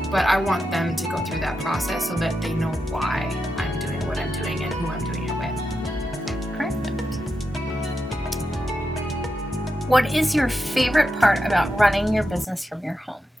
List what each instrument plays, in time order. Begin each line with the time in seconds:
Already playing: fretless electric bass D2, analog synth pad E3 B3 F#4, tine electric piano A3 D4 E4 F#4 B4 E5, clean electric guitar A4
0.04 closed hi-hat, muted conga, high conga, shaker
0.18 clean electric guitar G#4, kick, cross-stick, closed hi-hat, shaker
0.32 shaker
0.46 fretless electric bass F#2, clean electric guitar F#4, shaker
0.60 closed hi-hat, low woodblock, shaker
0.75 closed hi-hat, shaker
0.90 high conga
1.04 clean electric guitar A4, muted conga, shaker
1.17 closed hi-hat, muted conga, low conga, shaker
1.30 tine electric piano A3 D4 E4 F#4 B4, clean electric guitar B4, kick, closed hi-hat, low woodblock, shaker
1.46 shaker
1.60 clean electric guitar C#5, high conga, shaker
1.73 tine electric piano A3 D4 E4 F#4 B4, kick, closed hi-hat, muted conga, low conga, shaker
1.88 clean electric guitar D5, closed hi-hat, shaker
2.02 low woodblock
2.17 fretless electric bass A1, shaker
2.30 closed hi-hat, muted conga, high conga, shaker
2.45 cross-stick, closed hi-hat, shaker
2.60 low conga, shaker
2.73 fretless electric bass D2, kick, low woodblock, shaker
2.87 closed hi-hat, shaker
3.02 fretless electric bass B1, clean electric guitar E4, closed hi-hat, shaker
3.13 tine electric piano A3 D4 E4 F#4 D5, high conga
3.30 clean electric guitar F#4, shaker
3.44 closed hi-hat, low woodblock, shaker
3.56 fretless electric bass F#1, tine electric piano A3 C#4 E4 F#4 C#5, analog synth pad A3, clean electric guitar G#4, kick, closed hi-hat, shaker
3.73 shaker
3.87 high conga, shaker
3.97 tine electric piano A3 C#4 E4, kick, closed hi-hat, low conga, low woodblock
4.02 tine electric piano F#4 F#5, muted conga, shaker
4.15 clean electric guitar A4, closed hi-hat, shaker
4.44 clean electric guitar C#5, shaker
4.57 closed hi-hat, muted conga, high conga, shaker
4.66 clean electric guitar C#5
4.71 clean electric guitar B4, kick, cross-stick, closed hi-hat, low woodblock, shaker
4.86 shaker
5.00 fretless electric bass B1, shaker
5.14 closed hi-hat, shaker
5.28 clean electric guitar A4, closed hi-hat, shaker
5.42 high conga, low woodblock
5.56 clean electric guitar F#4, muted conga, shaker
5.71 closed hi-hat, muted conga, low conga, shaker
5.83 tine electric piano A3 C#4 E4 F#4 C#5, clean electric guitar E4, kick, closed hi-hat, shaker
6.00 shaker
6.13 high conga, low woodblock, shaker
6.25 tine electric piano A3 C#4 E4 F#4 C#5, kick, closed hi-hat, muted conga, low conga, shaker
6.42 closed hi-hat, shaker
6.70 fretless electric bass C#2, shaker
6.83 closed hi-hat, muted conga, high conga, low woodblock, shaker
6.99 cross-stick, closed hi-hat, shaker
7.13 low conga, shaker
7.26 fretless electric bass F#1, kick, shaker
7.41 closed hi-hat, shaker
7.55 fretless electric bass C#2, clean electric guitar E4, closed hi-hat, low woodblock, shaker
7.67 tine electric piano A3 C#4 E4 F#4 E5, high conga
7.83 clean electric guitar F#4, shaker
7.97 closed hi-hat, shaker
8.09 fretless electric bass E1, analog synth pad D3 G#3, tine electric piano G#3 D4 E4 F#4 B4, clean electric guitar G#4, kick, closed hi-hat, shaker
8.26 low woodblock, shaker
8.40 high conga, shaker
8.49 tine electric piano G#3 D4 E4
8.53 tine electric piano F#4 D5, kick, closed hi-hat, muted conga, low conga, shaker
8.68 clean electric guitar A4, closed hi-hat, shaker
8.96 clean electric guitar G#4, low woodblock, shaker
9.10 closed hi-hat, muted conga, high conga, shaker
9.24 kick, cross-stick, closed hi-hat, shaker
9.39 shaker
9.53 fretless electric bass G#1, shaker
9.67 closed hi-hat, low woodblock, shaker
9.81 closed hi-hat, shaker
9.95 high conga
10.09 muted conga, shaker
10.23 closed hi-hat, muted conga, low conga, shaker
10.35 tine electric piano G#3 D4 E4 F#4 B4, analog synth pad E4, kick, closed hi-hat, low woodblock, shaker
10.52 shaker
10.65 high conga, shaker
10.78 tine electric piano G#3 D4 E4 F#4 B4, kick, closed hi-hat, muted conga, low conga, shaker
10.94 closed hi-hat, shaker
11.07 low woodblock, shaker
11.22 fretless electric bass B1, shaker
11.36 closed hi-hat, muted conga, high conga, shaker
11.50 kick, cross-stick, closed hi-hat, shaker
11.65 low conga, shaker
11.78 fretless electric bass E1, kick, low woodblock, shaker
11.93 closed hi-hat, shaker
12.07 closed hi-hat, shaker
12.21 high conga, shaker
12.36 fretless electric bass D2, shaker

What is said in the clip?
But I want them to go through that process so that they know why I'm doing what I'm doing and who I'm doing it with. Perfect. What is your favorite part about running your business from your home?